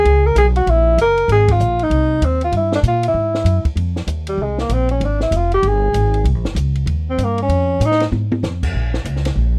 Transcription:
Already playing: G#4
0.05 C#2, ride
0.26 A#4
0.35 B1 G#4, hi-hat pedal, ride
0.56 F#4, ride
0.66 A#1 E4, ride
0.98 F#1 A#4, hi-hat pedal, ride
1.18 ride
1.28 G#1 G#4, ride
1.48 F4, kick, ride
1.60 A#1, hi-hat pedal
1.79 D#4, ride
1.90 C2, ride
2.21 D#2 C4, hi-hat pedal, ride
2.41 F4, ride
2.52 G2, ride
2.56 E4
2.72 D4, snare
2.83 A#2, hi-hat pedal, ride
2.88 F4
3.03 ride
3.08 E4
3.14 G#2
3.35 snare
3.44 F#2, hi-hat pedal, ride
3.65 muted upright bass stroke, kick, ride
3.76 F2, ride
3.96 snare
4.07 D#2, hi-hat pedal, ride
4.27 G3, ride
4.38 C2
4.42 G#3
4.58 A#3, snare
4.69 A#1, hi-hat pedal, ride
4.73 C4
4.89 C#4, ride
5.00 G#1, ride
5.05 D4
5.20 E4, snare
5.31 F1, hi-hat pedal, ride
5.36 F4
5.52 G4, ride
5.63 G1, ride
5.67 G#4
5.93 G#1, hi-hat pedal, ride
6.14 ride
6.24 C2, ride
6.34 A#1
6.45 G1, snare
6.55 C#2, hi-hat pedal, ride
6.75 ride
6.86 D#2, ride
7.10 C4
7.18 G2, hi-hat pedal, ride
7.24 A#3
7.38 ride
7.42 C#4
7.49 F2, ride
7.80 A2, hi-hat pedal, ride
7.86 D#4
7.92 snare
8.00 snare, ride
8.12 G#2, high tom
8.32 high tom
8.43 F2, snare, hi-hat pedal
8.63 kick, crash
8.74 A#1
8.94 snare
9.05 C#2, hi-hat pedal, ride
9.16 snare
9.25 snare, ride
9.36 A#1

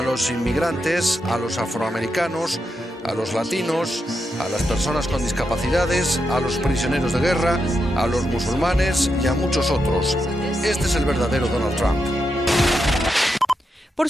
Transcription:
Already playing: G3 B3 E4 G4 B4 E5
0.18 E2 B3 G4 B4 E5
0.43 F#2 F#3 C#4 F#4 A4 C#5, taiko
0.69 F#2 F#3 C#4 F#4 A4 C#5
0.96 F#2 F#3 F#4 A4 C#5
1.22 F#2 F#3 F#4 A4 C#5
1.48 F#2 F#3 C#4 F#4 A4 C#5
1.74 F#2 F#3 A3 F#4 A4 C#5
1.99 F#2 F#3 F#4 A4 C#5
2.26 F#2 F#3 C#4 F#4 A4 C#5
2.51 A#2 F3 A#3 D4 F4 A#4 D5, cymbal swell
2.77 A#2 F3 D4 F4 A#4 D5
3.03 A#2 F3 D4 A#4 D5
3.29 A#2 F3 A#3 D4 A#4 D5
3.56 A#2 F3 D4 F4 A#4 D5
3.81 A#2 F3 D4 A#4 D5
4.07 A#2 F3 A#3 D4 A#4 D5
4.33 A#2 F3 D4 F4 A#4 D5
4.58 F1 F2 F3 G#3 C4 F4 G#4 C5 G#5, taiko, impact
4.85 G3 F4
5.11 G#3, taiko low-mid
5.37 A#3 F4 C5 C6
5.62 F3 C4 A#4 A#5, taiko
5.89 D4
6.14 C4 G#4 G#5
6.65 F3 G#3 F4 F5, taiko
6.92 F4
7.17 A#3 G4 G5, taiko low-mid
7.44 F4 F5
7.57 D#4 D#5
7.69 F3 F4 F5, taiko
8.22 G#3 C4 F4 F5
8.48 G3
8.72 C#2 C#3 F3 G#3 C#4 F4 C#5 F5, taiko
8.99 A3 C#4
9.25 G#3, taiko low-mid
9.50 F3 C#4 C#5 C#6
9.76 C#3 F3 A4 A5, taiko
10.03 F#3
10.26 G#3 G#4 G#5
10.54 F3
10.79 C#3 G#3 F4 F5, taiko
11.06 A3 C#4
11.31 G#3 F#4 F#5, taiko low-mid
11.56 C#4 F4 F5
11.70 D#4 D#5
11.83 C#3 C#4 F4 F5, taiko
12.34 G#3 F4 F5
12.86 E1 E2 E3 G#3 B3 E4 G#4 B4 E5 G#5, taiko

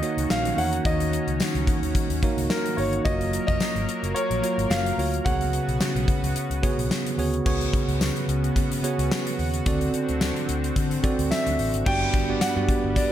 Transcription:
Already playing: D#3 A#3 C#4 D#4 F#4 C#5 D#5
0.02 A#3 D#4 F#4 C#5, closed hi-hat
0.17 C#2, closed hi-hat
0.30 A#1 F5, snare, tambourine
0.45 closed hi-hat
0.57 E2 A#3 D#4 F#4 C#5 F#5, open hi-hat
0.73 closed hi-hat
0.85 D#2 D#3 A#3 D#4 F#4 C#5 D#5, kick, closed hi-hat
1.00 closed hi-hat
1.13 closed hi-hat
1.27 C#2, closed hi-hat
1.40 snare, tambourine
1.55 C#2, closed hi-hat
1.67 kick, closed hi-hat
1.82 D#2, closed hi-hat
1.95 kick, closed hi-hat
2.10 D#2, closed hi-hat
2.23 A#3 D#4 F#4 C#5, kick, closed hi-hat
2.37 C#2, closed hi-hat
2.50 A#4, snare, tambourine
2.66 closed hi-hat
2.77 G1 A#3 D#4 F#4 C#5, open hi-hat
2.93 closed hi-hat
3.05 F#1 F#3 A#3 F4 F#4 A#4 C#5 D#5, kick, closed hi-hat
3.21 closed hi-hat
3.33 closed hi-hat
3.47 F1 D#5, kick, closed hi-hat
3.60 snare, tambourine
3.75 G#1, closed hi-hat
3.89 closed hi-hat
4.03 F#1, closed hi-hat
4.15 C#5, closed hi-hat
4.30 A#1, closed hi-hat
4.42 A#3 F4 F#4 C#5, closed hi-hat
4.58 G#1, closed hi-hat
4.70 F#1 F5, snare, tambourine
4.86 closed hi-hat
4.98 D2 A#3 F4 F#4 C#5, open hi-hat
5.14 closed hi-hat
5.25 C#2 C#3 B3 F#4 G#4 C#5 F#5, kick, closed hi-hat
5.41 closed hi-hat
5.53 closed hi-hat
5.68 B1, closed hi-hat
5.80 snare, tambourine
5.95 B1, closed hi-hat
6.08 kick, closed hi-hat
6.23 C#2, closed hi-hat
6.36 closed hi-hat
6.50 C#2, closed hi-hat
6.62 B3 F#4 G#4 C#5, kick, closed hi-hat
6.78 B1, closed hi-hat
6.91 snare, tambourine
7.06 closed hi-hat
7.18 D2 B3 F#4 G#4 C#5, open hi-hat
7.34 closed hi-hat
7.45 C#2 C#3 B3 F#4 G#4 C#5, kick, crash
7.61 closed hi-hat
7.73 kick, closed hi-hat
7.88 C#2, closed hi-hat
8.01 snare, tambourine
8.16 closed hi-hat
8.28 C#2, closed hi-hat
8.44 closed hi-hat
8.56 C#3, kick, closed hi-hat
8.72 closed hi-hat
8.83 B3 F#4 G#4 C#5, closed hi-hat
8.98 C#2, closed hi-hat
9.12 snare, tambourine
9.27 closed hi-hat
9.39 D#2, open hi-hat
9.54 closed hi-hat
9.66 D2 D3 C4 F#4 A4 D5, kick, closed hi-hat
9.81 closed hi-hat
9.94 closed hi-hat
10.09 D2, closed hi-hat
10.21 snare, tambourine
10.36 closed hi-hat
10.49 D2, closed hi-hat
10.64 closed hi-hat
10.76 D3, kick, closed hi-hat
10.91 closed hi-hat
11.03 C4 F#4 A4 D5, kick, closed hi-hat
11.19 D2, closed hi-hat
11.31 E5, snare, tambourine
11.47 D2, closed hi-hat
11.59 A1, open hi-hat
11.74 G#1, closed hi-hat
11.85 G2 G3 B3 D4 F#4 G4 B4 D5 G5, kick, crash
12.13 G1 D4 G4, kick, closed hi-hat
12.29 B3 D4 F#4 G4 D5
12.41 F#5, snare, closed hi-hat, tambourine
12.56 G2 B3 D4 F#4 G4 D5
12.69 kick, closed hi-hat
12.84 G1
12.95 G3 D4 G4 D5, kick, closed hi-hat

